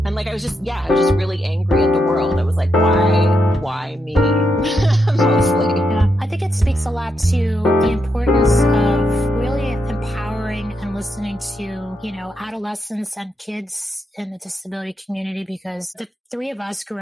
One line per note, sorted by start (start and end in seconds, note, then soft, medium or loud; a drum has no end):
0.00 0.46 D2 medium
0.47 0.86 C2 medium
0.89 1.07 F3 medium
0.89 1.07 C4 medium
0.89 1.07 D4 medium
0.89 1.07 G4 medium
0.89 muted upright bass stroke soft
1.09 1.68 G2 medium
1.71 2.30 D#2 medium
1.71 2.32 F3 medium
1.71 2.32 C4 soft
1.71 2.32 D4 soft
1.71 2.32 G4 medium
2.31 2.91 F2 medium
2.74 3.50 F3 medium
2.74 3.51 A3 medium
2.74 3.51 D#4 medium
2.74 3.51 A4 medium
2.93 3.52 G2 medium
3.54 4.14 C3 medium
4.15 4.55 G#2 medium
4.15 4.77 D#3 medium
4.15 4.77 C4 medium
4.15 4.77 D4 medium
4.15 4.77 A#4 medium
4.59 muted upright bass stroke soft
4.77 5.37 A2 medium
5.19 5.96 F3 medium
5.19 5.96 C4 medium
5.19 5.96 D4 medium
5.19 5.96 A4 medium
5.38 5.98 F#2 medium
6.00 6.60 G2 medium
6.61 7.21 D#2 medium
7.22 7.82 F2 medium
7.65 7.82 F3 medium
7.65 7.82 A3 medium
7.65 7.83 D#4 medium
7.65 7.82 G4 medium
7.83 8.43 C2 medium
8.27 8.44 D3 medium
8.27 8.44 A#3 medium
8.27 8.44 C4 medium
8.27 8.45 G#4 medium
8.34 12.35 A#2 medium
8.42 12.37 A#1 medium
8.42 12.39 G#3 medium
8.51 12.44 C4 medium
8.59 12.48 D4 medium